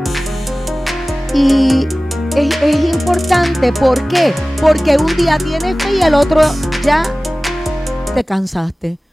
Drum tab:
CC |x-----------------------------------------------------------------------------------------------|------------------------------------------------------------------------------------------------|------------------------------------------------------------------------------------------------|------------------------------------------------------------------------------------------------|
HH |x-----------x-----------x-----------x-----------x-----------x-----------x-----------x-----------|x-----------x-----------x-----------x-----------x-----------x-----------x---x---x---x--xx-x-xx--|x-----------x-----------x-----------x-----------x-----------x-----------x-----------x-----------|x-----------x-----------x-----------x-----------x-----------x-----------x-----------o-----------|
CP |------x-----------------------------------------x-----------------------------------------------|------------------------------------------------x-----------------------------------------------|------x-----------------------------------------x-----------------------------------------------|------x-----------------------------------------x-----------------------------------------------|

CC |------------------------------------------------------------------------------------------------|
HH |x-----------x-----------x-----------x-----------x-----------x-----------x-----------x-----------|
CP |------x-----------------------------------------x-----------------------------------------------|